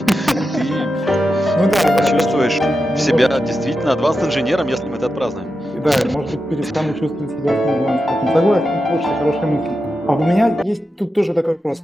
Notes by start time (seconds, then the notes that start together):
Already playing: G2 D#3 C4 G4 C5 D#5
0.00 G3
0.17 C4
0.36 D#3
0.53 C4
0.71 G3 C5
0.91 C4
1.07 G2 G4 A#4 D5
1.28 A#3
1.46 G3 D#5
1.66 D4
1.84 D3 F5
2.04 A#3
2.23 G3
2.42 D4
2.60 D#2 D5 D#5 G5
2.80 A#3
2.99 G3
3.20 D4
3.40 A#2
3.58 A#3
3.77 G3 C5
3.99 D4
4.14 D2 G4 D5
4.19 A#4
4.40 A#3
4.61 G3
4.83 D4
5.04 D3
5.24 A#3
5.44 G3
5.65 D4
5.84 D2
6.05 A3
6.27 F#3
6.47 D4
6.68 A2
6.88 A3
7.09 F#3
7.29 D4
7.47 A2 A4 C#5 E5
7.68 C#4 G5
7.88 A3 F5
8.08 E4 A5
8.26 E3 C#5 E5 G5
8.46 C#4
8.65 A3 F5
8.85 E4 G5
9.04 D2 D5 F5 A5
9.26 A3
9.46 F3
9.65 D4
9.84 A2
10.03 A3
10.22 F3 F5
10.43 D4
10.58 G4 D5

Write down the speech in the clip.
Ты ну да, и почувствуешь да, себя действительно адванс-инженером, если мы это отпразднуем. Да, может быть, перестану чувствовать себя самоадванс в этом. Согласен, слушайте, хорошая мысль. А у меня есть тут тоже такой вопрос.